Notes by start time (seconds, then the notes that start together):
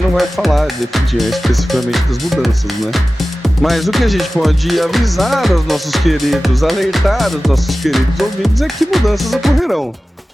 0.08 high conga
0.20 finger snap, open hi-hat, cowbell
0.32 closed hi-hat
0.45 finger snap, kick, closed hi-hat
0.57 closed hi-hat
0.70 finger snap, open hi-hat
0.82 closed hi-hat
0.95 kick, clap, closed hi-hat
1.07 closed hi-hat
1.19 open hi-hat, high conga
1.32 open hi-hat, cowbell
1.45 kick, clap, closed hi-hat
1.57 closed hi-hat, high conga
1.70 open hi-hat, cowbell
1.82 closed hi-hat
1.95 kick, clap, closed hi-hat
2.20 open hi-hat
2.32 closed hi-hat, cowbell, high conga
2.45 finger snap, kick, closed hi-hat
2.57 closed hi-hat
2.70 finger snap, open hi-hat
2.82 closed hi-hat
2.95 kick, clap, closed hi-hat
3.07 closed hi-hat
3.20 open hi-hat, high conga
3.32 closed hi-hat
3.45 kick, closed hi-hat
3.57 closed hi-hat, high conga
3.70 open hi-hat, high conga
3.82 closed hi-hat
3.95 kick, clap, closed hi-hat
4.08 high conga
4.20 finger snap, open hi-hat, cowbell
4.32 closed hi-hat
4.45 kick, closed hi-hat
4.57 closed hi-hat
4.70 finger snap, open hi-hat
4.83 closed hi-hat
4.95 kick, clap, closed hi-hat
5.08 closed hi-hat
5.19 open hi-hat, high conga
5.32 closed hi-hat, cowbell
5.45 kick, clap, closed hi-hat
5.58 closed hi-hat
5.70 open hi-hat, cowbell
5.82 closed hi-hat
5.95 kick, clap, closed hi-hat
6.20 open hi-hat
6.32 closed hi-hat, cowbell, high conga
6.45 finger snap, kick, closed hi-hat
6.57 closed hi-hat
6.70 finger snap, open hi-hat
6.82 closed hi-hat
6.95 kick, clap, closed hi-hat
7.07 closed hi-hat
7.20 open hi-hat, high conga
7.32 closed hi-hat
7.45 kick, closed hi-hat
7.57 closed hi-hat, high conga
7.69 open hi-hat, high conga
7.82 closed hi-hat
7.95 kick, clap, closed hi-hat
8.08 high conga
8.19 finger snap, open hi-hat, cowbell
8.32 closed hi-hat
8.45 kick, closed hi-hat
8.57 closed hi-hat
8.70 finger snap, open hi-hat
8.82 closed hi-hat
8.95 kick, clap, closed hi-hat
9.07 closed hi-hat
9.20 open hi-hat, high conga
9.32 closed hi-hat, cowbell
9.45 kick, clap, closed hi-hat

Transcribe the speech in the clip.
não vai falar definitivamente especificamente das mudanças, né? Mas o que a gente pode avisar aos nossos queridos, alertar os nossos queridos ouvintes é que mudanças ocorrerão,